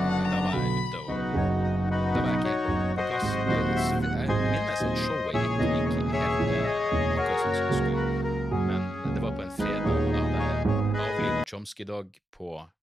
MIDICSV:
0, 0, Header, 1, 4, 480
1, 0, Start_track
1, 0, Key_signature, 5, "major"
1, 0, Tempo, 541516
1, 942, Time_signature, 4, 2, 24, 8
1, 1900, Tempo, 532387
1, 10281, End_track
2, 0, Start_track
2, 0, Title_t, "Violin"
2, 0, Program_c, 0, 40
2, 0, Note_on_c, 0, 78, 80
2, 222, Note_on_c, 0, 82, 81
2, 235, Note_off_c, 0, 78, 0
2, 472, Note_on_c, 0, 83, 90
2, 486, Note_off_c, 0, 82, 0
2, 948, Note_off_c, 0, 83, 0
2, 10281, End_track
3, 0, Start_track
3, 0, Title_t, "Bandoneon"
3, 0, Program_c, 1, 23
3, 0, Note_on_c, 1, 59, 60
3, 0, Note_on_c, 1, 62, 59
3, 0, Note_on_c, 1, 66, 84
3, 429, Note_off_c, 1, 66, 0
3, 430, Note_off_c, 1, 59, 0
3, 432, Note_off_c, 1, 62, 0
3, 958, Note_on_c, 1, 63, 58
3, 963, Note_on_c, 1, 66, 67
3, 976, Note_on_c, 1, 71, 80
3, 1206, Note_off_c, 1, 71, 0
3, 1212, Note_on_c, 1, 73, 80
3, 1314, Note_off_c, 1, 73, 0
3, 1452, Note_on_c, 1, 75, 73
3, 1553, Note_off_c, 1, 75, 0
3, 1675, Note_off_c, 1, 63, 0
3, 1676, Note_off_c, 1, 66, 0
3, 1688, Note_on_c, 1, 63, 63
3, 1689, Note_on_c, 1, 66, 67
3, 1694, Note_on_c, 1, 71, 91
3, 2105, Note_off_c, 1, 71, 0
3, 2106, Note_on_c, 1, 75, 72
3, 2152, Note_off_c, 1, 66, 0
3, 2154, Note_off_c, 1, 75, 0
3, 2166, Note_on_c, 1, 66, 70
3, 2173, Note_on_c, 1, 73, 89
3, 2598, Note_off_c, 1, 63, 0
3, 2606, Note_off_c, 1, 73, 0
3, 2630, Note_off_c, 1, 66, 0
3, 2643, Note_on_c, 1, 66, 75
3, 2647, Note_on_c, 1, 75, 91
3, 2648, Note_on_c, 1, 72, 66
3, 3105, Note_off_c, 1, 75, 0
3, 3119, Note_on_c, 1, 75, 96
3, 3223, Note_off_c, 1, 75, 0
3, 3362, Note_on_c, 1, 76, 98
3, 3465, Note_off_c, 1, 76, 0
3, 3556, Note_off_c, 1, 66, 0
3, 3558, Note_off_c, 1, 72, 0
3, 3593, Note_on_c, 1, 78, 112
3, 3698, Note_off_c, 1, 78, 0
3, 3832, Note_on_c, 1, 80, 99
3, 3834, Note_on_c, 1, 72, 68
3, 3834, Note_on_c, 1, 75, 70
3, 4505, Note_off_c, 1, 80, 0
3, 4744, Note_off_c, 1, 72, 0
3, 4744, Note_off_c, 1, 75, 0
3, 4781, Note_on_c, 1, 76, 122
3, 4784, Note_on_c, 1, 73, 82
3, 4785, Note_on_c, 1, 68, 92
3, 4886, Note_off_c, 1, 76, 0
3, 5009, Note_on_c, 1, 75, 109
3, 5235, Note_off_c, 1, 73, 0
3, 5249, Note_on_c, 1, 73, 93
3, 5257, Note_off_c, 1, 75, 0
3, 5357, Note_off_c, 1, 73, 0
3, 5481, Note_off_c, 1, 68, 0
3, 5483, Note_on_c, 1, 76, 121
3, 5495, Note_on_c, 1, 68, 89
3, 5499, Note_on_c, 1, 73, 83
3, 5953, Note_on_c, 1, 75, 117
3, 5958, Note_off_c, 1, 68, 0
3, 5971, Note_on_c, 1, 68, 77
3, 5976, Note_off_c, 1, 76, 0
3, 6411, Note_off_c, 1, 73, 0
3, 6428, Note_on_c, 1, 73, 100
3, 6442, Note_on_c, 1, 66, 67
3, 6442, Note_on_c, 1, 70, 64
3, 6452, Note_off_c, 1, 75, 0
3, 6650, Note_off_c, 1, 68, 0
3, 7120, Note_off_c, 1, 73, 0
3, 7146, Note_on_c, 1, 71, 82
3, 7258, Note_off_c, 1, 71, 0
3, 7367, Note_off_c, 1, 66, 0
3, 7367, Note_off_c, 1, 70, 0
3, 7397, Note_on_c, 1, 70, 84
3, 7640, Note_on_c, 1, 68, 72
3, 7649, Note_off_c, 1, 70, 0
3, 7650, Note_on_c, 1, 61, 57
3, 8334, Note_off_c, 1, 68, 0
3, 8581, Note_off_c, 1, 61, 0
3, 8618, Note_on_c, 1, 71, 95
3, 8619, Note_on_c, 1, 63, 71
3, 8624, Note_on_c, 1, 68, 72
3, 8841, Note_off_c, 1, 71, 0
3, 8851, Note_on_c, 1, 73, 97
3, 9078, Note_off_c, 1, 73, 0
3, 9097, Note_on_c, 1, 75, 96
3, 9322, Note_off_c, 1, 75, 0
3, 9340, Note_on_c, 1, 73, 109
3, 9449, Note_off_c, 1, 73, 0
3, 9549, Note_off_c, 1, 63, 0
3, 9551, Note_off_c, 1, 68, 0
3, 9593, Note_on_c, 1, 68, 64
3, 9595, Note_on_c, 1, 73, 88
3, 9701, Note_off_c, 1, 73, 0
3, 9812, Note_off_c, 1, 68, 0
3, 9825, Note_on_c, 1, 68, 72
3, 9828, Note_on_c, 1, 71, 70
3, 9834, Note_on_c, 1, 75, 101
3, 10275, Note_off_c, 1, 75, 0
3, 10281, Note_off_c, 1, 68, 0
3, 10281, Note_off_c, 1, 71, 0
3, 10281, End_track
4, 0, Start_track
4, 0, Title_t, "Grand piano"
4, 0, Program_c, 2, 0
4, 0, Note_on_c, 2, 30, 75
4, 0, Note_on_c, 2, 42, 68
4, 0, Note_on_c, 2, 50, 61
4, 0, Note_on_c, 2, 54, 62
4, 0, Note_on_c, 2, 59, 54
4, 0, Note_on_c, 2, 66, 70
4, 420, Note_off_c, 2, 50, 0
4, 427, Note_off_c, 2, 54, 0
4, 428, Note_off_c, 2, 42, 0
4, 430, Note_off_c, 2, 30, 0
4, 431, Note_off_c, 2, 59, 0
4, 438, Note_off_c, 2, 66, 0
4, 472, Note_on_c, 2, 50, 67
4, 477, Note_on_c, 2, 47, 78
4, 477, Note_on_c, 2, 59, 62
4, 478, Note_on_c, 2, 35, 72
4, 478, Note_on_c, 2, 54, 61
4, 481, Note_on_c, 2, 66, 72
4, 669, Note_off_c, 2, 50, 0
4, 672, Note_off_c, 2, 35, 0
4, 672, Note_off_c, 2, 47, 0
4, 672, Note_off_c, 2, 54, 0
4, 672, Note_off_c, 2, 59, 0
4, 674, Note_off_c, 2, 66, 0
4, 956, Note_on_c, 2, 49, 41
4, 959, Note_on_c, 2, 47, 42
4, 960, Note_on_c, 2, 54, 38
4, 960, Note_on_c, 2, 63, 45
4, 964, Note_on_c, 2, 35, 43
4, 964, Note_on_c, 2, 59, 36
4, 1151, Note_off_c, 2, 49, 0
4, 1152, Note_off_c, 2, 47, 0
4, 1153, Note_off_c, 2, 54, 0
4, 1153, Note_off_c, 2, 63, 0
4, 1155, Note_off_c, 2, 35, 0
4, 1155, Note_off_c, 2, 59, 0
4, 1177, Note_on_c, 2, 49, 76
4, 1188, Note_on_c, 2, 54, 67
4, 1197, Note_on_c, 2, 30, 78
4, 1197, Note_on_c, 2, 42, 82
4, 1204, Note_on_c, 2, 59, 61
4, 1211, Note_on_c, 2, 63, 85
4, 1862, Note_off_c, 2, 49, 0
4, 1867, Note_off_c, 2, 54, 0
4, 1871, Note_off_c, 2, 30, 0
4, 1872, Note_off_c, 2, 42, 0
4, 1875, Note_off_c, 2, 59, 0
4, 1879, Note_off_c, 2, 63, 0
4, 1902, Note_on_c, 2, 49, 71
4, 1903, Note_on_c, 2, 59, 63
4, 1904, Note_on_c, 2, 35, 77
4, 1904, Note_on_c, 2, 47, 75
4, 1904, Note_on_c, 2, 54, 60
4, 1910, Note_on_c, 2, 63, 85
4, 2102, Note_off_c, 2, 49, 0
4, 2103, Note_off_c, 2, 47, 0
4, 2103, Note_off_c, 2, 54, 0
4, 2103, Note_off_c, 2, 59, 0
4, 2104, Note_off_c, 2, 35, 0
4, 2106, Note_off_c, 2, 63, 0
4, 2378, Note_on_c, 2, 42, 63
4, 2378, Note_on_c, 2, 49, 56
4, 2378, Note_on_c, 2, 59, 52
4, 2380, Note_on_c, 2, 54, 53
4, 2380, Note_on_c, 2, 63, 57
4, 2382, Note_on_c, 2, 30, 66
4, 2582, Note_off_c, 2, 42, 0
4, 2582, Note_off_c, 2, 49, 0
4, 2582, Note_off_c, 2, 59, 0
4, 2583, Note_off_c, 2, 54, 0
4, 2583, Note_off_c, 2, 63, 0
4, 2584, Note_off_c, 2, 30, 0
4, 2870, Note_on_c, 2, 32, 44
4, 2870, Note_on_c, 2, 48, 45
4, 2873, Note_on_c, 2, 44, 47
4, 2873, Note_on_c, 2, 54, 43
4, 2873, Note_on_c, 2, 56, 41
4, 2873, Note_on_c, 2, 63, 49
4, 3068, Note_off_c, 2, 32, 0
4, 3068, Note_off_c, 2, 48, 0
4, 3070, Note_off_c, 2, 44, 0
4, 3070, Note_off_c, 2, 54, 0
4, 3070, Note_off_c, 2, 56, 0
4, 3070, Note_off_c, 2, 63, 0
4, 3085, Note_on_c, 2, 48, 74
4, 3103, Note_on_c, 2, 54, 76
4, 3108, Note_on_c, 2, 27, 87
4, 3108, Note_on_c, 2, 39, 93
4, 3114, Note_on_c, 2, 56, 69
4, 3120, Note_on_c, 2, 63, 88
4, 3776, Note_off_c, 2, 48, 0
4, 3784, Note_off_c, 2, 54, 0
4, 3787, Note_off_c, 2, 27, 0
4, 3787, Note_off_c, 2, 39, 0
4, 3790, Note_off_c, 2, 56, 0
4, 3793, Note_off_c, 2, 63, 0
4, 3824, Note_on_c, 2, 48, 74
4, 3828, Note_on_c, 2, 56, 76
4, 3829, Note_on_c, 2, 44, 93
4, 3830, Note_on_c, 2, 63, 79
4, 3831, Note_on_c, 2, 32, 88
4, 3833, Note_on_c, 2, 54, 66
4, 4023, Note_off_c, 2, 48, 0
4, 4025, Note_off_c, 2, 44, 0
4, 4025, Note_off_c, 2, 56, 0
4, 4026, Note_off_c, 2, 63, 0
4, 4027, Note_off_c, 2, 32, 0
4, 4028, Note_off_c, 2, 54, 0
4, 4295, Note_on_c, 2, 48, 57
4, 4299, Note_on_c, 2, 27, 70
4, 4300, Note_on_c, 2, 39, 63
4, 4301, Note_on_c, 2, 56, 50
4, 4303, Note_on_c, 2, 63, 63
4, 4305, Note_on_c, 2, 54, 51
4, 4496, Note_off_c, 2, 48, 0
4, 4498, Note_off_c, 2, 27, 0
4, 4498, Note_off_c, 2, 39, 0
4, 4499, Note_off_c, 2, 56, 0
4, 4500, Note_off_c, 2, 63, 0
4, 4501, Note_off_c, 2, 54, 0
4, 4774, Note_on_c, 2, 34, 50
4, 4774, Note_on_c, 2, 49, 44
4, 4776, Note_on_c, 2, 56, 38
4, 4777, Note_on_c, 2, 46, 48
4, 4778, Note_on_c, 2, 58, 41
4, 4783, Note_on_c, 2, 64, 51
4, 4974, Note_off_c, 2, 34, 0
4, 4974, Note_off_c, 2, 49, 0
4, 4975, Note_off_c, 2, 56, 0
4, 4976, Note_off_c, 2, 46, 0
4, 4976, Note_off_c, 2, 58, 0
4, 4978, Note_off_c, 2, 64, 0
4, 4997, Note_on_c, 2, 49, 90
4, 5015, Note_on_c, 2, 56, 71
4, 5021, Note_on_c, 2, 28, 87
4, 5023, Note_on_c, 2, 40, 91
4, 5025, Note_on_c, 2, 58, 83
4, 5040, Note_on_c, 2, 64, 96
4, 5685, Note_off_c, 2, 49, 0
4, 5694, Note_off_c, 2, 56, 0
4, 5697, Note_off_c, 2, 28, 0
4, 5698, Note_off_c, 2, 40, 0
4, 5699, Note_off_c, 2, 58, 0
4, 5706, Note_off_c, 2, 64, 0
4, 5731, Note_on_c, 2, 49, 75
4, 5733, Note_on_c, 2, 64, 80
4, 5736, Note_on_c, 2, 34, 86
4, 5736, Note_on_c, 2, 56, 68
4, 5737, Note_on_c, 2, 46, 88
4, 5738, Note_on_c, 2, 58, 71
4, 5929, Note_off_c, 2, 49, 0
4, 5930, Note_off_c, 2, 64, 0
4, 5931, Note_off_c, 2, 34, 0
4, 5931, Note_off_c, 2, 56, 0
4, 5932, Note_off_c, 2, 46, 0
4, 5932, Note_off_c, 2, 58, 0
4, 6199, Note_on_c, 2, 40, 67
4, 6200, Note_on_c, 2, 49, 52
4, 6202, Note_on_c, 2, 58, 46
4, 6203, Note_on_c, 2, 28, 68
4, 6204, Note_on_c, 2, 56, 50
4, 6205, Note_on_c, 2, 64, 56
4, 6402, Note_off_c, 2, 40, 0
4, 6403, Note_off_c, 2, 49, 0
4, 6404, Note_off_c, 2, 28, 0
4, 6404, Note_off_c, 2, 58, 0
4, 6405, Note_off_c, 2, 56, 0
4, 6405, Note_off_c, 2, 64, 0
4, 6677, Note_on_c, 2, 49, 41
4, 6680, Note_on_c, 2, 54, 46
4, 6682, Note_on_c, 2, 58, 38
4, 6685, Note_on_c, 2, 42, 50
4, 6685, Note_on_c, 2, 66, 43
4, 6881, Note_off_c, 2, 49, 0
4, 6884, Note_off_c, 2, 54, 0
4, 6884, Note_off_c, 2, 58, 0
4, 6885, Note_off_c, 2, 42, 0
4, 6885, Note_off_c, 2, 66, 0
4, 6900, Note_on_c, 2, 49, 78
4, 6912, Note_on_c, 2, 54, 73
4, 6914, Note_off_c, 2, 49, 0
4, 6919, Note_on_c, 2, 49, 93
4, 6921, Note_on_c, 2, 37, 88
4, 6922, Note_on_c, 2, 58, 70
4, 6936, Note_on_c, 2, 66, 87
4, 7603, Note_off_c, 2, 54, 0
4, 7606, Note_off_c, 2, 49, 0
4, 7607, Note_off_c, 2, 37, 0
4, 7608, Note_off_c, 2, 58, 0
4, 7615, Note_off_c, 2, 66, 0
4, 7643, Note_on_c, 2, 49, 64
4, 7643, Note_on_c, 2, 54, 83
4, 7646, Note_on_c, 2, 42, 85
4, 7646, Note_on_c, 2, 58, 64
4, 7650, Note_on_c, 2, 66, 75
4, 7846, Note_off_c, 2, 49, 0
4, 7847, Note_off_c, 2, 54, 0
4, 7848, Note_off_c, 2, 42, 0
4, 7848, Note_off_c, 2, 58, 0
4, 7850, Note_off_c, 2, 66, 0
4, 8121, Note_on_c, 2, 49, 60
4, 8126, Note_on_c, 2, 37, 59
4, 8128, Note_on_c, 2, 54, 46
4, 8129, Note_on_c, 2, 58, 44
4, 8130, Note_on_c, 2, 66, 57
4, 8331, Note_off_c, 2, 37, 0
4, 8331, Note_off_c, 2, 49, 0
4, 8332, Note_off_c, 2, 54, 0
4, 8333, Note_off_c, 2, 58, 0
4, 8334, Note_off_c, 2, 66, 0
4, 8604, Note_on_c, 2, 51, 47
4, 8608, Note_on_c, 2, 32, 52
4, 8608, Note_on_c, 2, 44, 45
4, 8609, Note_on_c, 2, 59, 42
4, 8610, Note_on_c, 2, 68, 45
4, 8611, Note_on_c, 2, 56, 40
4, 8812, Note_off_c, 2, 51, 0
4, 8814, Note_off_c, 2, 32, 0
4, 8814, Note_off_c, 2, 44, 0
4, 8815, Note_off_c, 2, 59, 0
4, 8815, Note_off_c, 2, 68, 0
4, 8816, Note_off_c, 2, 56, 0
4, 8838, Note_on_c, 2, 51, 78
4, 8851, Note_on_c, 2, 27, 86
4, 8851, Note_on_c, 2, 56, 70
4, 8856, Note_on_c, 2, 39, 83
4, 8861, Note_on_c, 2, 59, 67
4, 8872, Note_on_c, 2, 68, 78
4, 9537, Note_off_c, 2, 51, 0
4, 9543, Note_off_c, 2, 27, 0
4, 9543, Note_off_c, 2, 56, 0
4, 9546, Note_off_c, 2, 39, 0
4, 9548, Note_off_c, 2, 59, 0
4, 9554, Note_off_c, 2, 68, 0
4, 9564, Note_on_c, 2, 51, 69
4, 9568, Note_on_c, 2, 32, 96
4, 9572, Note_on_c, 2, 44, 93
4, 9572, Note_on_c, 2, 59, 72
4, 9572, Note_on_c, 2, 68, 79
4, 9573, Note_on_c, 2, 56, 66
4, 9776, Note_off_c, 2, 51, 0
4, 9778, Note_off_c, 2, 32, 0
4, 9780, Note_off_c, 2, 44, 0
4, 9780, Note_off_c, 2, 59, 0
4, 9780, Note_off_c, 2, 68, 0
4, 9781, Note_off_c, 2, 56, 0
4, 10041, Note_on_c, 2, 51, 56
4, 10046, Note_on_c, 2, 56, 53
4, 10047, Note_on_c, 2, 27, 58
4, 10047, Note_on_c, 2, 68, 57
4, 10048, Note_on_c, 2, 39, 63
4, 10050, Note_on_c, 2, 59, 48
4, 10253, Note_off_c, 2, 51, 0
4, 10256, Note_off_c, 2, 56, 0
4, 10256, Note_off_c, 2, 68, 0
4, 10257, Note_off_c, 2, 27, 0
4, 10257, Note_off_c, 2, 39, 0
4, 10258, Note_off_c, 2, 59, 0
4, 10281, End_track
0, 0, End_of_file